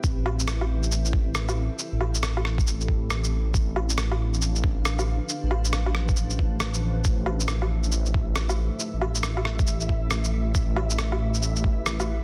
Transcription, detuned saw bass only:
X:1
M:4/4
L:1/16
Q:"Swing 16ths" 1/4=137
K:C
V:1 name="Detuned saw bass" clef=bass
A,,,12- A,,,3 z | z A,,,6- A,,, A,,,8 | A,,,12- A,,,3 z | z A,,,6- A,,, A,,,6 A,,,2 |
A,,,12- A,,,3 z | z A,,,6- A,,, A,,,8 | A,,,12- A,,,3 z |]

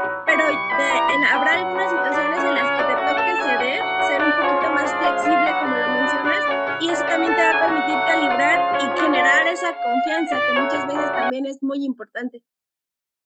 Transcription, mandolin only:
X:1
M:5/8
L:1/16
Q:1/4=146
K:Bm
V:1 name="Mandolin"
z8 z2 | z8 z2 | [K:F#m] D2 C2 C2 D2 F2 | A2 G2 F6 |
D2 C2 C2 D2 ^E2 | ^E2 F2 D6 | D2 C2 C2 D2 F2 | A2 G2 F6 |
^E2 E2 C2 C/2 D/2 C D2 | z8 z2 | z8 z2 |]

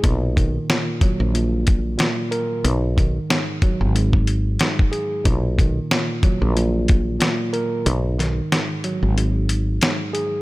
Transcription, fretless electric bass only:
X:1
M:4/4
L:1/16
Q:"Swing 16ths" 1/4=92
K:G#m
V:1 name="Fretless electric bass" clef=bass
B,,,4 z3 A,,,4- A,,, z4 | B,,,4 z3 G,,,4- G,,, z4 | B,,,4 z3 A,,,4- A,,, z4 | B,,,4 z3 G,,,4- G,,, z4 |]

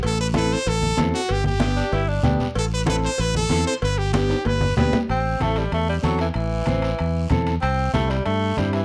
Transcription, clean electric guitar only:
X:1
M:4/4
L:1/8
Q:1/4=190
K:Am
V:1 name="Clean electric guitar"
z2 [CEA] z3 [CEA] z | z2 [B,DG] z3 [B,DG] z | z2 [CEA] z3 [CEA] z | z2 [B,DG] z3 [B,DG] z |
z2 [CEA] z3 [CEA] z | z2 [CEc] z3 [CEA] z | z2 [CEG] z3 [CEG] z |]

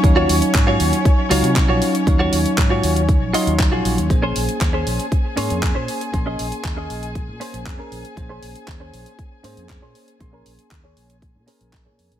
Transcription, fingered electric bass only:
X:1
M:4/4
L:1/16
Q:1/4=118
K:Bbm
V:1 name="Fingered electric bass" clef=bass
E,,2 E,, z A,,2 E,, z3 D,, C,2 B,,, z2 | E,,2 E,, z A,,2 E,,3 B,,, z E,,2 B,,, B,,, E,, | B,,,2 B,,, z E,,2 B,,, z3 A,, F,,2 B,, z2 | B,,,2 B,,, z E,,2 B,,,3 B,, z B,,, F,, z B,,, z |
B,,,2 B,,, z E,,2 B,,, z3 A,, F,,2 B,, z2 | B,,,2 B,,, z E,,2 B,,,3 B,, z B,,,2 B,, F,, B,,, |]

